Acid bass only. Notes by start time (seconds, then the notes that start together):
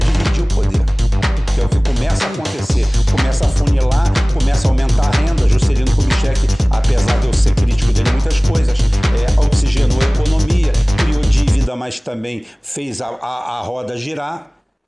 0.01 A#2
0.15 G2
0.26 G3
0.39 G2
0.50 G2
0.63 G2
0.74 G2
0.88 G2
0.99 A#2
1.12 G2
1.23 G3
1.37 G2
1.48 G2
1.61 G2
1.72 G2
1.85 G2
1.96 A#2
2.10 G2
2.21 G3
2.34 G2
2.45 G2
2.59 G2
2.69 G2
2.83 G2
2.94 A#2
3.07 G2
3.18 G3
3.32 G2
3.43 G2
3.56 G2
3.67 G2
3.80 G2
3.91 A#2
4.05 G2
4.16 G3
4.29 G2
4.40 G2
4.54 G2
4.64 G2
4.78 G2
4.89 A#2
5.02 G2
5.13 G3
5.27 G2
5.38 G2
5.51 G2
5.62 G2
5.76 G2
5.87 A#2
6.00 G2
6.11 G3
6.24 G2
6.35 G2
6.49 G2
6.60 G2
6.73 G2
6.84 A#2
6.98 G2
7.09 G3
7.22 G2
7.33 G2
7.46 G2
7.57 G2
7.71 G2
7.82 A#2
7.95 G2
8.06 G3
8.20 G2
8.30 G2
8.44 G2
8.55 G2
8.68 G2
8.79 A#2
8.93 G2
9.04 G3
9.17 G2
9.28 G2
9.41 G2
9.52 G2
9.66 G2
9.77 A#2
9.90 G2
10.01 G3
10.15 G2
10.25 G2
10.39 G2
10.50 G2
10.63 G2
10.74 A#2
10.88 G2
10.99 G3
11.12 G2
11.23 G2
11.36 G2
11.47 G2
11.61 G2